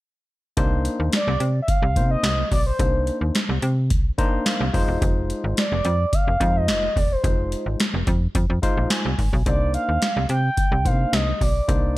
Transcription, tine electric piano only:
0, 0, Header, 1, 2, 480
1, 0, Start_track
1, 0, Tempo, 555556
1, 495, Time_signature, 4, 2, 24, 8
1, 10350, End_track
2, 0, Start_track
2, 0, Title_t, "Tine electric piano"
2, 0, Program_c, 0, 4
2, 491, Note_on_c, 0, 58, 86
2, 492, Note_on_c, 0, 62, 78
2, 494, Note_on_c, 0, 63, 76
2, 498, Note_on_c, 0, 72, 94
2, 1014, Note_off_c, 0, 58, 0
2, 1015, Note_off_c, 0, 62, 0
2, 1016, Note_off_c, 0, 63, 0
2, 1018, Note_off_c, 0, 72, 0
2, 1693, Note_on_c, 0, 58, 63
2, 1695, Note_on_c, 0, 60, 61
2, 1698, Note_on_c, 0, 63, 59
2, 1701, Note_on_c, 0, 72, 77
2, 2088, Note_off_c, 0, 58, 0
2, 2090, Note_off_c, 0, 60, 0
2, 2091, Note_off_c, 0, 63, 0
2, 2093, Note_off_c, 0, 72, 0
2, 2413, Note_on_c, 0, 58, 71
2, 2413, Note_on_c, 0, 62, 68
2, 2416, Note_on_c, 0, 63, 66
2, 2418, Note_on_c, 0, 72, 83
2, 2935, Note_off_c, 0, 58, 0
2, 2935, Note_off_c, 0, 62, 0
2, 2936, Note_off_c, 0, 63, 0
2, 2938, Note_off_c, 0, 72, 0
2, 3612, Note_on_c, 0, 58, 90
2, 3612, Note_on_c, 0, 62, 82
2, 3614, Note_on_c, 0, 82, 70
2, 3615, Note_on_c, 0, 63, 74
2, 3616, Note_on_c, 0, 72, 98
2, 3838, Note_off_c, 0, 82, 0
2, 3854, Note_on_c, 0, 77, 72
2, 4008, Note_off_c, 0, 58, 0
2, 4008, Note_off_c, 0, 62, 0
2, 4009, Note_off_c, 0, 63, 0
2, 4010, Note_off_c, 0, 72, 0
2, 4088, Note_on_c, 0, 56, 92
2, 4091, Note_on_c, 0, 63, 85
2, 4094, Note_on_c, 0, 65, 88
2, 4096, Note_on_c, 0, 72, 101
2, 4301, Note_off_c, 0, 77, 0
2, 4862, Note_off_c, 0, 56, 0
2, 4864, Note_off_c, 0, 63, 0
2, 4865, Note_off_c, 0, 65, 0
2, 4866, Note_off_c, 0, 72, 0
2, 5530, Note_on_c, 0, 56, 71
2, 5533, Note_on_c, 0, 63, 68
2, 5536, Note_on_c, 0, 65, 68
2, 5538, Note_on_c, 0, 72, 78
2, 5927, Note_off_c, 0, 56, 0
2, 5928, Note_off_c, 0, 63, 0
2, 5930, Note_off_c, 0, 65, 0
2, 5931, Note_off_c, 0, 72, 0
2, 6249, Note_on_c, 0, 56, 74
2, 6252, Note_on_c, 0, 63, 67
2, 6253, Note_on_c, 0, 65, 63
2, 6256, Note_on_c, 0, 72, 82
2, 6773, Note_off_c, 0, 56, 0
2, 6775, Note_off_c, 0, 63, 0
2, 6775, Note_off_c, 0, 65, 0
2, 6776, Note_off_c, 0, 72, 0
2, 7449, Note_on_c, 0, 56, 74
2, 7452, Note_on_c, 0, 63, 81
2, 7454, Note_on_c, 0, 77, 70
2, 7455, Note_on_c, 0, 65, 73
2, 7457, Note_on_c, 0, 72, 94
2, 7677, Note_off_c, 0, 77, 0
2, 7697, Note_on_c, 0, 80, 68
2, 7847, Note_off_c, 0, 56, 0
2, 7848, Note_off_c, 0, 63, 0
2, 7850, Note_off_c, 0, 65, 0
2, 7850, Note_off_c, 0, 72, 0
2, 8142, Note_off_c, 0, 80, 0
2, 8174, Note_on_c, 0, 58, 74
2, 8175, Note_on_c, 0, 62, 63
2, 8179, Note_on_c, 0, 63, 64
2, 8181, Note_on_c, 0, 72, 78
2, 8695, Note_off_c, 0, 58, 0
2, 8696, Note_off_c, 0, 62, 0
2, 8698, Note_off_c, 0, 63, 0
2, 8699, Note_off_c, 0, 72, 0
2, 9374, Note_on_c, 0, 58, 70
2, 9374, Note_on_c, 0, 62, 60
2, 9376, Note_on_c, 0, 63, 61
2, 9380, Note_on_c, 0, 72, 77
2, 9769, Note_off_c, 0, 58, 0
2, 9769, Note_off_c, 0, 62, 0
2, 9770, Note_off_c, 0, 63, 0
2, 9772, Note_off_c, 0, 72, 0
2, 10090, Note_on_c, 0, 58, 77
2, 10093, Note_on_c, 0, 62, 63
2, 10095, Note_on_c, 0, 63, 69
2, 10096, Note_on_c, 0, 72, 81
2, 10350, Note_off_c, 0, 58, 0
2, 10350, Note_off_c, 0, 62, 0
2, 10350, Note_off_c, 0, 63, 0
2, 10350, Note_off_c, 0, 72, 0
2, 10350, End_track
0, 0, End_of_file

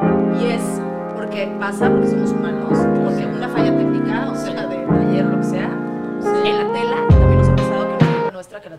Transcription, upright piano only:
0, 0, Header, 1, 2, 480
1, 0, Start_track
1, 0, Tempo, 882353
1, 22, Time_signature, 4, 2, 24, 8
1, 4513, End_track
2, 0, Start_track
2, 0, Title_t, "Upright piano"
2, 0, Program_c, 0, 0
2, 0, Control_c, 0, 64, 127
2, 8, Note_on_c, 0, 53, 67
2, 16, Note_on_c, 0, 56, 61
2, 24, Note_on_c, 0, 60, 62
2, 28, Control_c, 0, 64, 0
2, 31, Note_on_c, 0, 63, 64
2, 40, Note_on_c, 0, 67, 73
2, 137, Control_c, 0, 64, 127
2, 955, Note_off_c, 0, 53, 0
2, 960, Note_off_c, 0, 56, 0
2, 964, Note_off_c, 0, 60, 0
2, 968, Note_off_c, 0, 63, 0
2, 972, Note_off_c, 0, 67, 0
2, 981, Note_on_c, 0, 51, 60
2, 984, Note_on_c, 0, 56, 65
2, 989, Control_c, 0, 64, 0
2, 989, Note_on_c, 0, 58, 60
2, 991, Note_on_c, 0, 60, 57
2, 996, Note_on_c, 0, 67, 72
2, 1083, Control_c, 0, 64, 127
2, 1457, Note_off_c, 0, 51, 0
2, 1462, Note_off_c, 0, 56, 0
2, 1465, Note_off_c, 0, 58, 0
2, 1466, Note_on_c, 0, 51, 68
2, 1467, Note_off_c, 0, 60, 0
2, 1468, Control_c, 0, 64, 0
2, 1469, Note_off_c, 0, 67, 0
2, 1470, Note_on_c, 0, 56, 63
2, 1474, Note_on_c, 0, 59, 62
2, 1478, Note_on_c, 0, 61, 60
2, 1482, Note_on_c, 0, 63, 56
2, 1513, Note_off_c, 0, 63, 0
2, 1517, Note_on_c, 0, 65, 73
2, 1575, Control_c, 0, 64, 127
2, 1935, Note_on_c, 0, 50, 66
2, 1938, Note_on_c, 0, 55, 63
2, 1944, Note_off_c, 0, 51, 0
2, 1944, Note_on_c, 0, 58, 61
2, 1946, Note_off_c, 0, 56, 0
2, 1948, Note_off_c, 0, 59, 0
2, 1948, Note_on_c, 0, 60, 69
2, 1949, Control_c, 0, 64, 0
2, 1950, Note_off_c, 0, 61, 0
2, 1950, Note_on_c, 0, 64, 84
2, 1969, Note_off_c, 0, 65, 0
2, 2054, Control_c, 0, 64, 127
2, 2642, Note_off_c, 0, 50, 0
2, 2650, Note_on_c, 0, 50, 66
2, 2659, Note_on_c, 0, 53, 58
2, 2660, Note_off_c, 0, 55, 0
2, 2663, Note_off_c, 0, 58, 0
2, 2665, Note_off_c, 0, 60, 0
2, 2666, Note_off_c, 0, 64, 0
2, 2666, Note_on_c, 0, 56, 55
2, 2670, Control_c, 0, 64, 0
2, 2675, Note_on_c, 0, 58, 63
2, 2683, Note_on_c, 0, 65, 73
2, 2756, Control_c, 0, 64, 127
2, 3834, Note_off_c, 0, 50, 0
2, 3839, Note_off_c, 0, 53, 0
2, 3842, Note_off_c, 0, 56, 0
2, 3847, Note_off_c, 0, 58, 0
2, 3851, Note_off_c, 0, 65, 0
2, 3857, Note_on_c, 0, 53, 62
2, 3866, Note_on_c, 0, 56, 62
2, 3868, Control_c, 0, 64, 0
2, 3872, Note_on_c, 0, 60, 61
2, 3882, Note_on_c, 0, 63, 56
2, 3890, Note_on_c, 0, 67, 77
2, 3949, Control_c, 0, 64, 127
2, 4513, Note_off_c, 0, 53, 0
2, 4513, Note_off_c, 0, 56, 0
2, 4513, Note_off_c, 0, 60, 0
2, 4513, Note_off_c, 0, 63, 0
2, 4513, Note_off_c, 0, 67, 0
2, 4513, End_track
0, 0, End_of_file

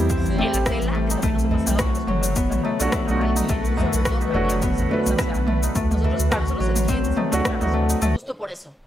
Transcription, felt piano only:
0, 0, Header, 1, 2, 480
1, 0, Start_track
1, 0, Tempo, 566038
1, 1044, Time_signature, 4, 2, 24, 8
1, 6923, End_track
2, 0, Start_track
2, 0, Title_t, "Felt piano"
2, 0, Program_c, 0, 0
2, 0, Note_on_c, 0, 55, 86
2, 0, Note_on_c, 0, 60, 76
2, 0, Note_on_c, 0, 64, 95
2, 295, Note_off_c, 0, 55, 0
2, 300, Note_off_c, 0, 60, 0
2, 304, Note_off_c, 0, 64, 0
2, 311, Note_on_c, 0, 55, 69
2, 326, Note_on_c, 0, 60, 66
2, 345, Note_on_c, 0, 67, 83
2, 1025, Note_off_c, 0, 55, 0
2, 1032, Note_off_c, 0, 60, 0
2, 1042, Note_off_c, 0, 67, 0
2, 2372, Note_on_c, 0, 57, 80
2, 2380, Note_on_c, 0, 62, 73
2, 2388, Note_on_c, 0, 66, 82
2, 2583, Note_off_c, 0, 57, 0
2, 2587, Note_off_c, 0, 62, 0
2, 2591, Note_off_c, 0, 66, 0
2, 2603, Note_on_c, 0, 57, 73
2, 2620, Note_on_c, 0, 62, 72
2, 2635, Note_on_c, 0, 66, 85
2, 3650, Note_off_c, 0, 57, 0
2, 3659, Note_off_c, 0, 62, 0
2, 3666, Note_off_c, 0, 66, 0
2, 3677, Note_on_c, 0, 57, 87
2, 3687, Note_on_c, 0, 62, 72
2, 3695, Note_on_c, 0, 66, 89
2, 4135, Note_off_c, 0, 57, 0
2, 4140, Note_off_c, 0, 62, 0
2, 4144, Note_off_c, 0, 66, 0
2, 4148, Note_on_c, 0, 57, 72
2, 4164, Note_on_c, 0, 62, 67
2, 4182, Note_on_c, 0, 71, 82
2, 4863, Note_off_c, 0, 57, 0
2, 4871, Note_off_c, 0, 62, 0
2, 4880, Note_off_c, 0, 71, 0
2, 6206, Note_on_c, 0, 57, 87
2, 6215, Note_on_c, 0, 62, 74
2, 6222, Note_on_c, 0, 66, 89
2, 6420, Note_off_c, 0, 57, 0
2, 6424, Note_off_c, 0, 62, 0
2, 6428, Note_off_c, 0, 66, 0
2, 6436, Note_on_c, 0, 57, 77
2, 6453, Note_on_c, 0, 62, 69
2, 6469, Note_on_c, 0, 66, 84
2, 6923, Note_off_c, 0, 57, 0
2, 6923, Note_off_c, 0, 62, 0
2, 6923, Note_off_c, 0, 66, 0
2, 6923, End_track
0, 0, End_of_file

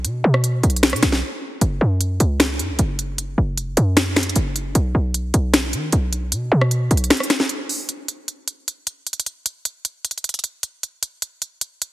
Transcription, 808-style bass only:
0, 0, Header, 1, 2, 480
1, 0, Start_track
1, 0, Tempo, 392157
1, 56, Time_signature, 4, 2, 24, 8
1, 14600, End_track
2, 0, Start_track
2, 0, Title_t, "808-style bass"
2, 0, Program_c, 0, 38
2, 56, Note_on_c, 0, 47, 95
2, 284, Note_off_c, 0, 47, 0
2, 296, Note_on_c, 0, 47, 101
2, 757, Note_off_c, 0, 47, 0
2, 776, Note_on_c, 0, 35, 109
2, 1136, Note_on_c, 0, 47, 98
2, 1154, Note_off_c, 0, 35, 0
2, 1250, Note_off_c, 0, 47, 0
2, 1255, Note_on_c, 0, 35, 108
2, 1496, Note_off_c, 0, 35, 0
2, 1976, Note_on_c, 0, 30, 113
2, 2206, Note_off_c, 0, 30, 0
2, 2216, Note_on_c, 0, 42, 106
2, 2677, Note_off_c, 0, 42, 0
2, 2695, Note_on_c, 0, 37, 108
2, 3176, Note_on_c, 0, 42, 99
2, 3194, Note_off_c, 0, 37, 0
2, 3297, Note_on_c, 0, 37, 100
2, 3315, Note_off_c, 0, 42, 0
2, 3410, Note_off_c, 0, 37, 0
2, 3416, Note_on_c, 0, 30, 103
2, 4107, Note_off_c, 0, 30, 0
2, 4136, Note_on_c, 0, 30, 103
2, 4376, Note_on_c, 0, 29, 97
2, 4394, Note_off_c, 0, 30, 0
2, 4496, Note_on_c, 0, 30, 97
2, 4514, Note_off_c, 0, 29, 0
2, 4610, Note_off_c, 0, 30, 0
2, 4616, Note_on_c, 0, 42, 109
2, 5307, Note_off_c, 0, 42, 0
2, 5336, Note_on_c, 0, 30, 103
2, 5797, Note_off_c, 0, 30, 0
2, 5816, Note_on_c, 0, 35, 111
2, 6046, Note_off_c, 0, 35, 0
2, 6056, Note_on_c, 0, 35, 104
2, 6517, Note_off_c, 0, 35, 0
2, 6535, Note_on_c, 0, 35, 111
2, 7016, Note_on_c, 0, 51, 99
2, 7034, Note_off_c, 0, 35, 0
2, 7244, Note_off_c, 0, 51, 0
2, 7256, Note_on_c, 0, 35, 104
2, 7735, Note_on_c, 0, 47, 98
2, 7754, Note_off_c, 0, 35, 0
2, 7964, Note_off_c, 0, 47, 0
2, 7976, Note_on_c, 0, 47, 105
2, 8437, Note_off_c, 0, 47, 0
2, 8456, Note_on_c, 0, 35, 109
2, 8696, Note_off_c, 0, 35, 0
2, 14600, End_track
0, 0, End_of_file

